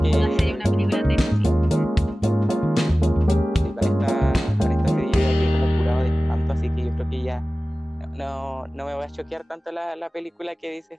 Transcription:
0.00 fretless electric bass D#2
0.12 grand piano G#3 A#3 C#4 F4, closed hi-hat
0.39 fretless electric bass D#2, kick, closed hi-hat
0.52 muted fretless electric bass stroke
0.64 fretless electric bass G2, grand piano G#3 A#3 C#4 F4, closed hi-hat
0.92 grand piano G#3 A#3 C#4 D#4, closed hi-hat
1.05 fretless electric bass C#2
1.18 kick, snare, closed hi-hat
1.31 fretless electric bass G#2
1.44 fretless electric bass D#2, grand piano G#3 A#3 C#4 F4, closed hi-hat
1.71 fretless electric bass D#3, grand piano G#3 A#3 C#4 F4, closed hi-hat
1.84 muted fretless electric bass stroke
1.97 fretless electric bass D#2, kick, closed hi-hat
2.10 muted fretless electric bass stroke
2.22 fretless electric bass G#2, grand piano G#3 A#3 C#4 F4, closed hi-hat
2.49 grand piano G#3 A#3 C#4 F4, closed hi-hat
2.63 fretless electric bass D#3
2.77 snare, closed hi-hat
2.89 fretless electric bass D#2
3.02 grand piano G#3 A#3 C#4 F4, closed hi-hat
3.16 fretless electric bass D#2
3.28 grand piano G#3 A#3 C#4 G4, closed hi-hat
3.56 fretless electric bass D#2, kick, closed hi-hat
3.69 muted fretless electric bass stroke
3.81 fretless electric bass G2, grand piano G#3 A#3 C#4 F4, closed hi-hat
4.07 grand piano G#3 A#3 C#4 F4, closed hi-hat
4.21 fretless electric bass C#2
4.35 kick, snare, closed hi-hat
4.48 fretless electric bass G#2
4.60 fretless electric bass D#2, grand piano G#3 A#3 C#4 F4 G5, closed hi-hat
4.86 fretless electric bass D#3, grand piano G#3 A#3 C#4 F4, closed hi-hat
5.00 muted fretless electric bass stroke
5.12 fretless electric bass D#2, grand piano G3 A#3 D#4 G4, kick, crash

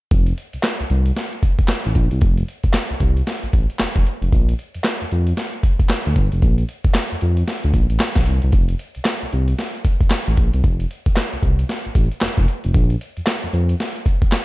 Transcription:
0.11 analog synth bass F1, kick, closed hi-hat
0.27 closed hi-hat
0.38 closed hi-hat
0.53 analog synth bass C2, closed hi-hat
0.63 snare, clap, closed hi-hat
0.80 analog synth bass C2, closed hi-hat
0.90 analog synth bass C2, closed hi-hat
1.06 closed hi-hat
1.16 snare, closed hi-hat
1.33 closed hi-hat
1.43 kick, closed hi-hat
1.59 kick, closed hi-hat
1.68 snare, clap, closed hi-hat
1.85 analog synth bass A1, closed hi-hat
1.95 analog synth bass A#1, kick, closed hi-hat
2.11 analog synth bass C2, closed hi-hat
2.21 analog synth bass F1, kick, closed hi-hat
2.37 closed hi-hat
2.48 closed hi-hat
2.64 analog synth bass C2, kick, closed hi-hat
2.73 snare, clap, closed hi-hat
2.90 analog synth bass C2, closed hi-hat
3.00 analog synth bass C2, kick, closed hi-hat
3.17 closed hi-hat
3.27 snare, closed hi-hat
3.43 analog synth bass A1, closed hi-hat
3.53 analog synth bass A1, kick, closed hi-hat
3.70 closed hi-hat
3.79 analog synth bass F1, snare, clap, closed hi-hat
3.96 analog synth bass F1, kick, closed hi-hat
4.07 closed hi-hat
4.22 analog synth bass F1, closed hi-hat
4.32 analog synth bass A#1, kick, closed hi-hat
4.49 closed hi-hat
4.59 closed hi-hat
4.74 analog synth bass F2, closed hi-hat
4.84 snare, clap, closed hi-hat
5.01 analog synth bass F2, closed hi-hat
5.11 analog synth bass F2, closed hi-hat
5.27 closed hi-hat
5.37 snare, closed hi-hat
5.53 closed hi-hat
5.63 kick, closed hi-hat
5.79 kick, closed hi-hat
5.89 snare, clap, closed hi-hat
6.06 analog synth bass D2, closed hi-hat
6.16 analog synth bass G1, kick, closed hi-hat
6.32 analog synth bass F1, closed hi-hat
6.42 analog synth bass A#1, kick, closed hi-hat
6.58 closed hi-hat
6.69 closed hi-hat
6.84 analog synth bass F2, kick, closed hi-hat
6.94 snare, clap, closed hi-hat
7.11 analog synth bass F2, closed hi-hat
7.21 analog synth bass F2, closed hi-hat
7.37 closed hi-hat
7.47 snare, closed hi-hat
7.64 analog synth bass D2, closed hi-hat
7.74 analog synth bass A#1, kick, closed hi-hat
7.90 analog synth bass A1, closed hi-hat
7.99 snare, clap, closed hi-hat
8.16 analog synth bass A#1, kick, snare, closed hi-hat
8.26 analog synth bass C2, closed hi-hat
8.42 analog synth bass C2, closed hi-hat
8.52 analog synth bass F1, kick, closed hi-hat
8.69 closed hi-hat
8.79 closed hi-hat
8.95 analog synth bass C2, closed hi-hat
9.05 snare, clap, closed hi-hat
9.22 analog synth bass C2, closed hi-hat
9.32 analog synth bass C2, closed hi-hat
9.48 closed hi-hat
9.58 snare, closed hi-hat
9.75 closed hi-hat
9.85 kick, closed hi-hat
10.01 kick, closed hi-hat
10.10 snare, clap, closed hi-hat
10.27 analog synth bass A1, closed hi-hat
10.37 analog synth bass A#1, kick, closed hi-hat
10.54 analog synth bass C2, closed hi-hat
10.64 analog synth bass F1, kick, closed hi-hat
10.80 closed hi-hat
10.91 closed hi-hat
11.06 analog synth bass C2, kick, closed hi-hat
11.16 snare, clap, closed hi-hat
11.33 analog synth bass C2, closed hi-hat
11.43 analog synth bass C2, kick, closed hi-hat
11.59 closed hi-hat
11.69 snare, closed hi-hat
11.85 analog synth bass A1, closed hi-hat
11.95 analog synth bass A1, kick, closed hi-hat
12.12 closed hi-hat
12.21 analog synth bass F1, snare, clap, closed hi-hat
12.38 analog synth bass F1, kick, closed hi-hat
12.48 closed hi-hat
12.64 analog synth bass F1, closed hi-hat
12.74 analog synth bass A#1, kick, closed hi-hat
12.90 closed hi-hat
13.01 closed hi-hat
13.17 analog synth bass F2, closed hi-hat
13.26 snare, clap, closed hi-hat
13.43 analog synth bass F2, closed hi-hat
13.53 analog synth bass F2, closed hi-hat
13.69 closed hi-hat
13.80 snare, closed hi-hat
13.96 closed hi-hat
14.06 kick, closed hi-hat
14.22 kick, closed hi-hat
14.32 snare, clap, closed hi-hat

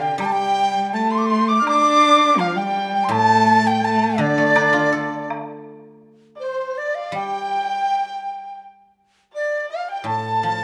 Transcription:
Already playing: guzheng C3, cello D3
0.01 erhu G5, dizi G5
0.18 guzheng G3, cello G3, dizi G5, erhu G5, high woodblock
0.25 dizi A5
0.32 cello G3, dizi G5, erhu G5
0.93 cello A3, dizi A5, erhu A5
1.11 dizi C6, erhu C6
1.18 dizi D6
1.26 erhu C6, dizi C6
1.48 erhu D6, dizi D6
1.61 erhu F6
1.65 cello D4, erhu D6, dizi D6, high woodblock
2.37 cello F3, dizi F5, erhu F5
2.55 cello G3, dizi G5, erhu G5
2.94 dizi G5
3.04 dizi C6
3.09 guzheng A2, cello A3, erhu A5, high woodblock
3.13 dizi A5
3.62 erhu A5
3.66 erhu G5, dizi G5
3.84 cello A3, erhu A5, dizi A5
4.18 guzheng D3, cello D3, erhu D5, dizi D5
4.38 guzheng A3
4.56 guzheng D4, high woodblock
4.73 guzheng F4
4.92 guzheng A4
5.30 high woodblock, low woodblock
6.36 dizi C5, erhu D5
6.43 erhu C5
6.78 dizi D5, erhu D5
6.95 dizi F5
7.12 guzheng G3, dizi G5, erhu G5
9.34 erhu D5, dizi D5
9.70 dizi F5, erhu F5
9.89 dizi G5, erhu G5
10.04 guzheng A2, erhu A5, dizi A5
10.43 guzheng F3

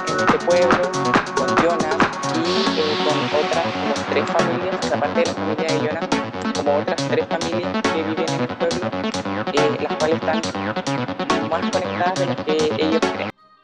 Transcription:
Already playing: synth drone F#3 F#4
0.07 sub bass F#1, acid bass E2, open hi-hat, shaker
0.19 acid bass A2, closed hi-hat, shaker
0.29 acid bass F#2, kick, cross-stick, clap, closed hi-hat, shaker
0.40 sub bass F#1, acid bass A3, closed hi-hat, shaker
0.51 sub bass F#1, acid bass F#2, open hi-hat, shaker
0.56 closed hi-hat
0.62 acid bass G2, closed hi-hat, shaker
0.72 acid bass A2, kick, clap, closed hi-hat, shaker
0.83 sub bass F#1, acid bass F#3, cross-stick, closed hi-hat, shaker
0.94 sub bass F#1, acid bass C#3, open hi-hat, shaker
1.05 acid bass B2, closed hi-hat, shaker
1.15 acid bass F#2, kick, clap, closed hi-hat, shaker
1.26 sub bass F#1, acid bass F#3, closed hi-hat, shaker
1.37 sub bass F#1, acid bass E2, cross-stick, open hi-hat, shaker
1.48 acid bass A2, closed hi-hat, shaker
1.58 acid bass F#2, kick, clap, closed hi-hat, shaker
1.70 sub bass F#1, acid bass A3, closed hi-hat, shaker
1.80 sub bass F#1, acid bass F#2, kick, open hi-hat, shaker
1.91 acid bass G2, cross-stick, closed hi-hat, shaker
2.02 acid bass A2, kick, clap, closed hi-hat, shaker
2.13 sub bass F#1, acid bass F#3, closed hi-hat, shaker
2.23 sub bass F#1, acid bass C#3, open hi-hat, shaker
2.29 closed hi-hat
2.34 acid bass B2, closed hi-hat, shaker
2.45 acid bass F#2, crash, downlifter
2.56 acid bass A3
2.66 acid bass F#2, supersaw synth F#3 A3 C#4, open hi-hat
2.78 acid bass G2
2.88 acid bass A2
2.99 acid bass F#3
3.10 acid bass C#3, open hi-hat
3.21 acid bass B2
3.31 acid bass F#2
3.42 acid bass F#3
3.53 acid bass E2, open hi-hat
3.64 acid bass A2
3.74 acid bass F#2
3.85 acid bass A3
3.96 acid bass F#2, open hi-hat
4.07 acid bass G2
4.18 acid bass A2
4.29 acid bass F#3
4.39 acid bass C#3, supersaw synth F#3 A3 C#4, open hi-hat
4.50 acid bass B2
4.61 acid bass F#2
4.72 acid bass F#3
4.82 acid bass E2, open hi-hat
4.93 acid bass A2
5.04 acid bass F#2
5.15 acid bass A3
5.25 acid bass F#2, open hi-hat
5.37 acid bass G2
5.47 acid bass A2
5.58 acid bass F#3
5.69 acid bass C#3, open hi-hat
5.80 acid bass B2
5.90 acid bass F#2
6.01 acid bass F#3
6.12 acid bass E2, supersaw synth F#3 A3 C#4, open hi-hat
6.23 acid bass A2
6.33 acid bass F#2
6.45 acid bass A3
6.55 acid bass F#2, open hi-hat
6.66 acid bass G2
6.77 acid bass A2
6.88 acid bass F#3
6.98 acid bass C#3, open hi-hat
7.09 acid bass B2
7.20 acid bass F#2
7.31 acid bass F#3
7.41 acid bass E2, open hi-hat
7.52 acid bass A2
7.63 acid bass F#2
7.74 acid bass A3
7.84 acid bass F#2, supersaw synth F#3 A3 C#4, open hi-hat
7.96 acid bass G2
8.06 acid bass A2
8.17 acid bass F#3
8.28 acid bass C#3, open hi-hat
8.39 acid bass B2
8.49 acid bass F#2
8.60 acid bass F#3
8.71 acid bass E2, open hi-hat
8.82 acid bass A2
8.92 acid bass F#2
9.04 acid bass A3
9.14 acid bass F#2, open hi-hat
9.25 acid bass G2
9.36 acid bass A2
9.47 acid bass F#3
9.57 acid bass C#3, supersaw synth F#3 A3 C#4, open hi-hat
9.68 acid bass B2
9.79 acid bass F#2
9.90 acid bass F#3
10.00 acid bass E2, open hi-hat
10.11 acid bass A2
10.22 acid bass F#2
10.33 acid bass A3
10.43 acid bass F#2, open hi-hat
10.55 acid bass G2
10.65 acid bass A2
10.76 acid bass F#3
10.87 acid bass C#3, open hi-hat
10.98 acid bass B2
11.08 acid bass F#2
11.19 acid bass F#3
11.30 acid bass E2, supersaw synth F#3 A3 C#4, open hi-hat
11.41 acid bass A2
11.51 acid bass F#2
11.62 acid bass A3
11.73 acid bass F#2, open hi-hat
11.84 acid bass G2
11.95 acid bass A2
12.06 acid bass F#3
12.16 acid bass C#3, open hi-hat
12.27 acid bass B2
12.38 acid bass F#2
12.49 acid bass F#3
12.59 acid bass E2, open hi-hat
12.70 acid bass A2
12.81 acid bass F#2, riser
12.92 acid bass A3
13.02 acid bass F#2, supersaw synth F#3 A3 C#4, open hi-hat
13.14 acid bass G2
13.24 acid bass A2

